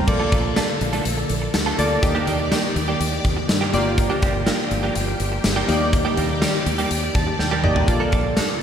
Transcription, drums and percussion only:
0.08 kick, crash
0.32 kick, closed hi-hat
0.56 snare, closed hi-hat, tambourine
0.81 closed hi-hat
0.93 closed hi-hat
1.05 closed hi-hat
1.30 closed hi-hat
1.54 snare, closed hi-hat, tambourine
1.79 closed hi-hat
2.03 kick, closed hi-hat
2.27 closed hi-hat
2.52 snare, closed hi-hat, tambourine
2.76 closed hi-hat
3.01 closed hi-hat
3.25 kick, closed hi-hat
3.49 snare, closed hi-hat, tambourine
3.73 closed hi-hat
3.98 kick, closed hi-hat
4.22 kick, closed hi-hat
4.47 snare, closed hi-hat, tambourine
4.71 closed hi-hat
4.95 closed hi-hat
5.20 closed hi-hat
5.44 snare, closed hi-hat, tambourine
5.69 closed hi-hat
5.93 kick, closed hi-hat
6.17 closed hi-hat
6.42 snare, closed hi-hat, tambourine
6.66 closed hi-hat
6.79 closed hi-hat
6.91 closed hi-hat
7.15 kick, closed hi-hat
7.39 snare
7.64 mid tom
7.76 floor tom
7.88 kick, closed hi-hat
8.12 kick, closed hi-hat
8.37 snare, closed hi-hat, tambourine

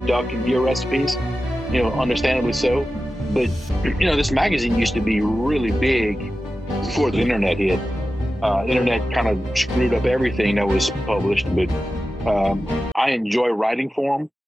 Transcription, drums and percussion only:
0.44 taiko
1.19 taiko
1.69 taiko
2.45 taiko
2.95 taiko high
3.20 taiko mid
3.45 taiko low
3.70 taiko
3.95 taiko rim
4.20 taiko low-mid
4.45 taiko rim
4.70 taiko
4.95 taiko rim
5.70 taiko
6.20 taiko low-mid
6.69 taiko
7.70 taiko
8.20 taiko low-mid
8.45 taiko rim
8.70 taiko
9.45 taiko rim
9.70 taiko
10.20 taiko low-mid
10.70 taiko
10.95 taiko mid
11.20 taiko low-mid
11.45 taiko low
11.70 taiko
12.20 taiko low-mid
12.70 taiko

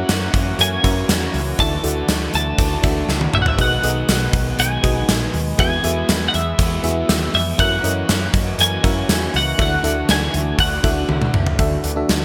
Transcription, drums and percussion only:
0.09 snare, closed hi-hat, tambourine, cowbell
0.34 kick, closed hi-hat
0.59 closed hi-hat, cowbell
0.84 kick, closed hi-hat
1.09 snare, closed hi-hat, tambourine, cowbell
1.34 open hi-hat
1.59 kick, closed hi-hat, cowbell
1.84 closed hi-hat, cowbell
2.08 snare, closed hi-hat, tambourine, cowbell
2.34 closed hi-hat
2.58 kick, closed hi-hat, cowbell
2.83 kick, closed hi-hat, cowbell
3.09 snare, cowbell
3.21 high tom
3.34 mid tom
3.46 floor tom
3.58 kick, closed hi-hat, cowbell
3.83 closed hi-hat, cowbell
4.09 snare, closed hi-hat, tambourine, cowbell
4.33 kick, closed hi-hat
4.59 closed hi-hat, cowbell
4.84 kick, closed hi-hat
5.09 snare, closed hi-hat, tambourine, cowbell
5.34 open hi-hat
5.58 kick, closed hi-hat, cowbell
5.84 closed hi-hat, cowbell
6.09 snare, closed hi-hat, tambourine, cowbell
6.34 closed hi-hat
6.59 kick, closed hi-hat, cowbell
6.84 closed hi-hat
7.09 snare, closed hi-hat, tambourine, cowbell
7.34 open hi-hat
7.59 kick, closed hi-hat, cowbell
7.84 closed hi-hat, cowbell
8.09 snare, closed hi-hat, tambourine, cowbell
8.34 kick, closed hi-hat
8.59 closed hi-hat, cowbell
8.84 kick, closed hi-hat
9.09 snare, closed hi-hat, tambourine, cowbell
9.34 open hi-hat
9.59 kick, closed hi-hat, cowbell
9.84 closed hi-hat, cowbell
10.09 snare, closed hi-hat, tambourine, cowbell
10.34 closed hi-hat
10.59 kick, closed hi-hat, cowbell
10.84 kick, closed hi-hat, cowbell
11.09 high tom, cowbell
11.22 mid tom
11.34 mid tom
11.46 floor tom
11.59 kick, closed hi-hat, cowbell
11.84 closed hi-hat, cowbell
12.09 snare, closed hi-hat, cowbell

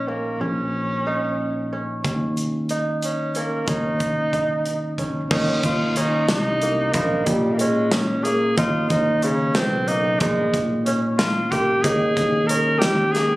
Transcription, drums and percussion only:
2.05 kick, closed hi-hat
2.37 closed hi-hat
2.69 closed hi-hat
3.02 closed hi-hat
3.35 closed hi-hat
3.68 kick, closed hi-hat
4.00 kick, closed hi-hat
4.33 kick, closed hi-hat
4.66 closed hi-hat
4.98 kick, closed hi-hat
5.31 kick, crash
5.63 kick, closed hi-hat
5.96 closed hi-hat
6.29 snare, closed hi-hat
6.62 closed hi-hat
6.94 kick, closed hi-hat
7.26 kick, closed hi-hat
7.59 closed hi-hat
7.92 snare, closed hi-hat
8.25 closed hi-hat
8.58 kick, closed hi-hat
8.90 kick, closed hi-hat
9.22 closed hi-hat
9.55 snare, closed hi-hat
9.88 closed hi-hat
10.20 kick, closed hi-hat
10.54 kick, closed hi-hat
10.86 closed hi-hat
11.19 snare, closed hi-hat
11.52 kick, closed hi-hat
11.84 kick, closed hi-hat
12.17 kick, closed hi-hat
12.49 closed hi-hat
12.82 snare, closed hi-hat
13.15 snare, closed hi-hat

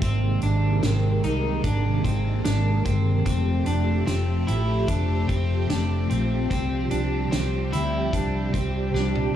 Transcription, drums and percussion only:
0.02 kick, closed hi-hat
0.42 closed hi-hat
0.83 snare, closed hi-hat
1.24 closed hi-hat
1.64 kick, closed hi-hat
2.05 kick, closed hi-hat
2.45 snare, closed hi-hat
2.86 kick, closed hi-hat
3.26 kick, closed hi-hat
3.66 closed hi-hat
4.07 snare, closed hi-hat
4.48 closed hi-hat
4.88 kick, closed hi-hat
5.29 kick, closed hi-hat
5.70 snare, closed hi-hat
6.10 closed hi-hat
6.51 kick, closed hi-hat
6.91 closed hi-hat
7.32 snare, closed hi-hat
7.73 closed hi-hat
8.13 kick, closed hi-hat
8.54 kick, closed hi-hat
8.95 snare
9.15 high tom

